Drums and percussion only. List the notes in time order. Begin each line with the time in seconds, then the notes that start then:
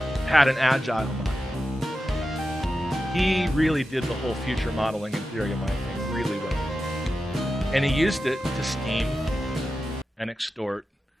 0.15 kick, open hi-hat
0.43 open hi-hat
0.70 snare, open hi-hat
0.99 open hi-hat
1.26 kick, open hi-hat
1.54 open hi-hat
1.81 snare, open hi-hat
2.09 kick, open hi-hat
2.36 open hi-hat
2.63 kick, open hi-hat
2.91 snare, open hi-hat
3.19 kick, open hi-hat
3.47 kick, open hi-hat
3.74 open hi-hat
4.02 snare, open hi-hat
4.30 open hi-hat
4.58 kick, open hi-hat
4.85 open hi-hat
5.12 snare, open hi-hat
5.41 open hi-hat
5.67 kick, open hi-hat
5.95 open hi-hat
6.24 snare, open hi-hat
6.51 kick, open hi-hat
6.79 open hi-hat
7.06 kick, open hi-hat
7.34 snare, open hi-hat
7.61 kick, open hi-hat
7.88 kick, open hi-hat
8.17 open hi-hat
8.44 snare, open hi-hat
8.74 open hi-hat
9.00 kick, open hi-hat
9.27 kick, open hi-hat
9.55 snare, open hi-hat
9.83 open hi-hat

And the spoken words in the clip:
had an agile mind. He really did the whole future modeling and theory of mind thing really well. And he used it to scheme and extort